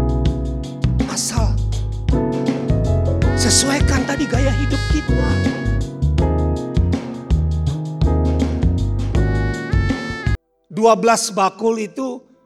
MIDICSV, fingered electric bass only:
0, 0, Header, 1, 3, 480
1, 0, Start_track
1, 0, Tempo, 740741
1, 165, Time_signature, 4, 2, 24, 8
1, 6707, End_track
2, 0, Start_track
2, 0, Title_t, "Fingered electric bass"
2, 0, Program_c, 0, 33
2, 0, Note_on_c, 0, 35, 89
2, 388, Note_off_c, 0, 35, 0
2, 549, Note_on_c, 0, 35, 79
2, 643, Note_off_c, 0, 35, 0
2, 895, Note_on_c, 0, 32, 75
2, 1472, Note_off_c, 0, 32, 0
2, 1752, Note_on_c, 0, 33, 69
2, 1844, Note_off_c, 0, 33, 0
2, 1862, Note_on_c, 0, 29, 76
2, 2071, Note_off_c, 0, 29, 0
2, 2091, Note_on_c, 0, 30, 86
2, 2304, Note_off_c, 0, 30, 0
2, 2471, Note_on_c, 0, 28, 77
2, 2564, Note_off_c, 0, 28, 0
2, 2818, Note_on_c, 0, 32, 83
2, 3154, Note_off_c, 0, 32, 0
2, 3297, Note_on_c, 0, 35, 84
2, 3407, Note_off_c, 0, 35, 0
2, 3426, Note_on_c, 0, 42, 81
2, 3521, Note_off_c, 0, 42, 0
2, 3662, Note_on_c, 0, 32, 71
2, 3759, Note_off_c, 0, 32, 0
2, 3901, Note_on_c, 0, 38, 76
2, 3998, Note_off_c, 0, 38, 0
2, 4014, Note_on_c, 0, 39, 86
2, 4226, Note_off_c, 0, 39, 0
2, 4389, Note_on_c, 0, 41, 73
2, 4482, Note_off_c, 0, 41, 0
2, 4736, Note_on_c, 0, 39, 74
2, 4970, Note_on_c, 0, 51, 80
2, 4980, Note_off_c, 0, 39, 0
2, 5184, Note_off_c, 0, 51, 0
2, 5198, Note_on_c, 0, 39, 79
2, 5544, Note_off_c, 0, 39, 0
2, 5596, Note_on_c, 0, 41, 72
2, 5687, Note_off_c, 0, 41, 0
2, 5690, Note_on_c, 0, 31, 77
2, 5904, Note_off_c, 0, 31, 0
2, 5933, Note_on_c, 0, 32, 93
2, 6145, Note_off_c, 0, 32, 0
2, 6311, Note_on_c, 0, 30, 78
2, 6404, Note_off_c, 0, 30, 0
2, 6657, Note_on_c, 0, 32, 82
2, 6707, Note_off_c, 0, 32, 0
2, 6707, End_track
3, 0, Start_track
3, 0, Title_t, "Muted fingered electric bass strokes"
3, 2705, Note_on_c, 9, 29, 41
3, 2770, Note_off_c, 9, 29, 0
3, 3539, Note_on_c, 9, 29, 46
3, 3604, Note_off_c, 9, 29, 0
3, 6542, Note_on_c, 9, 29, 38
3, 6607, Note_off_c, 9, 29, 0
3, 6707, End_track
0, 0, End_of_file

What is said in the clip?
Asal sesuaikan tadi gaya hidup kita. Dua belas bakul itu